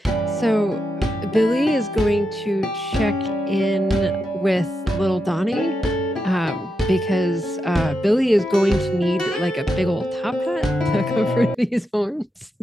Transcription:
0.05 0.63 A2 medium
0.05 3.87 E3 medium
0.05 0.40 G3 medium
0.05 0.71 C#4 medium
0.05 1.02 G4 medium
0.05 kick medium
0.40 3.24 G3 soft
0.71 2.94 C#4 soft
1.02 1.59 A2 medium
1.02 1.34 G4 medium
1.02 kick medium
1.35 1.66 E4 medium
1.67 1.98 G4 medium
1.98 2.55 A2 medium
1.98 2.62 A4 medium
1.98 kick medium
2.63 3.59 G4 medium
2.92 3.51 A2 medium
2.92 4.55 C#4 medium
2.92 kick medium
3.25 3.58 G3 soft
3.60 3.91 G3 soft
3.91 4.48 A2 medium
3.91 4.22 G3 medium
3.91 kick medium
4.24 4.86 G3 soft
4.56 5.51 C#4 soft
4.86 5.44 A2 medium
4.86 7.75 G3 soft
4.86 kick medium
5.52 5.82 C#4 medium
5.52 5.83 A4 medium
5.83 6.41 A2 medium
5.83 6.15 C#4 medium
5.83 6.15 A4 medium
5.83 kick medium
6.15 6.20 E4 medium
6.15 6.46 G4 medium
6.47 6.52 E4 medium
6.47 6.79 G4 medium
6.79 7.37 A2 medium
6.79 8.38 A4 medium
6.79 kick medium
7.11 7.42 C#4 soft
7.43 7.71 C#4 soft
7.76 8.33 D3 medium
7.76 8.07 C4 medium
7.76 kick medium
8.08 8.69 C4 soft
8.39 8.54 E4 soft
8.54 9.02 F#4 soft
8.69 9.28 D3 medium
8.69 9.67 C4 soft
8.69 kick medium
9.02 9.19 E4 soft
9.19 9.35 F#4 soft
9.35 10.79 A4 loud
9.67 10.25 D3 medium
9.67 9.99 C4 soft
9.67 kick medium
10.00 10.31 C4 soft
10.32 11.09 C4 soft
10.63 10.95 D3 medium
10.63 kick medium
10.80 11.54 E4 medium
10.93 11.26 C3 medium
11.10 11.54 C4 medium
11.26 11.54 B2 medium

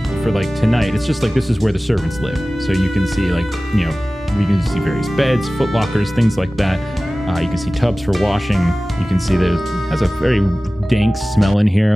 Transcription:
0.01 2.30 B2 medium
0.01 2.31 A3 soft
0.01 kick loud
0.01 closed hi-hat medium
0.05 1.94 B1 medium
0.05 2.33 D#3 soft
0.05 2.32 D4 medium
0.05 1.61 D4 medium
0.05 2.34 G4 medium
0.43 closed hi-hat medium
0.82 kick medium
0.82 closed hi-hat medium
1.21 cross-stick medium
1.21 closed hi-hat medium
1.60 closed hi-hat soft
1.98 2.33 B1 medium
1.98 3.54 B4 medium
1.98 kick medium
1.98 closed hi-hat medium
2.32 4.62 B3 medium
2.32 4.61 C4 soft
2.32 kick medium
2.36 3.86 C2 medium
2.36 4.64 D4 medium
2.36 closed hi-hat medium
2.40 4.65 E4 medium
2.74 closed hi-hat medium
3.12 kick medium
3.12 closed hi-hat medium
3.52 3.92 G4 medium
3.52 cross-stick medium
3.52 closed hi-hat medium
3.91 4.25 B1 medium
3.91 4.30 D4 medium
3.91 closed hi-hat soft
4.28 4.67 A1 medium
4.28 4.70 E4 medium
4.28 kick medium
4.28 closed hi-hat medium
4.63 6.55 B1 medium
4.63 6.92 B2 medium
4.63 6.93 A3 medium
4.63 kick medium
4.63 closed hi-hat medium
4.67 6.95 D#3 medium
4.67 6.94 D4 medium
4.67 5.09 F4 medium
4.71 6.96 G4 medium
5.04 5.47 G4 medium
5.04 closed hi-hat medium
5.43 5.86 A4 medium
5.43 closed hi-hat medium
5.81 6.33 B4 medium
5.81 cross-stick loud
5.81 closed hi-hat medium
6.21 closed hi-hat soft
6.58 6.94 B1 medium
6.58 7.02 D4 medium
6.58 kick medium
6.58 closed hi-hat medium
6.93 9.24 B3 medium
6.93 9.22 C4 medium
6.93 closed hi-hat medium
6.97 8.47 C2 medium
6.97 9.25 D4 medium
6.97 7.76 E4 medium
6.97 kick medium
7.01 9.26 E5 medium
7.35 closed hi-hat medium
7.74 kick medium
7.74 closed hi-hat medium
8.13 8.50 G4 medium
8.13 cross-stick medium
8.13 closed hi-hat medium
8.52 8.87 B1 medium
8.52 8.89 F4 medium
8.52 closed hi-hat medium
8.89 9.25 A1 medium
8.89 9.32 E4 medium
8.89 kick medium
8.89 closed hi-hat medium
9.24 11.53 B2 medium
9.24 11.54 A3 soft
9.24 kick medium
9.24 closed hi-hat medium
9.29 11.17 B1 medium
9.29 11.54 D#4 medium
9.29 10.83 D#4 medium
9.29 11.54 D5 medium
9.33 11.54 G4 medium
9.66 closed hi-hat medium
10.05 kick medium
10.05 closed hi-hat medium
10.83 11.00 D#5 medium
11.02 11.19 G5 medium
11.21 11.54 B1 medium
11.21 11.54 A5 medium
11.41 snare medium

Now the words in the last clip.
for like tonight. It's just like this is where the servants live. So you can see like you know you can see various beds foot lockers things like that. Uh, you can see tubs for washing. You can see there's has a very dank smell in here.